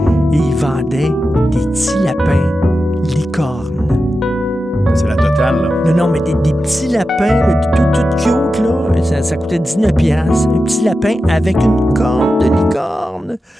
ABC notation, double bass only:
X:1
M:4/4
L:1/16
Q:"Swing 16ths" 1/4=94
K:D
V:1 name="Double bass" clef=bass
D,,6 D,, D,, B,,,4 z ^D,, =F,,2 | E,,6 D,, D,, A,,,4 z G,,, _E,,2 | D,,6 D,, D,,4 z2 C,, _E,,2 | D,,6 E,, E,,4 z2 D,, _E,,2 |
D,,2 z4 E,,2 B,,,2 C,, z2 ^D,, =F,,2 |]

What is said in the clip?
et ils vendaient des petits lapins licornes. Ça, c'est la totale, là. Non, non, mais des, des petits lapins, là, tout, tout cute, là. Ça, ça coûtait 19 piastres. Un petit lapin avec une corne de licorne.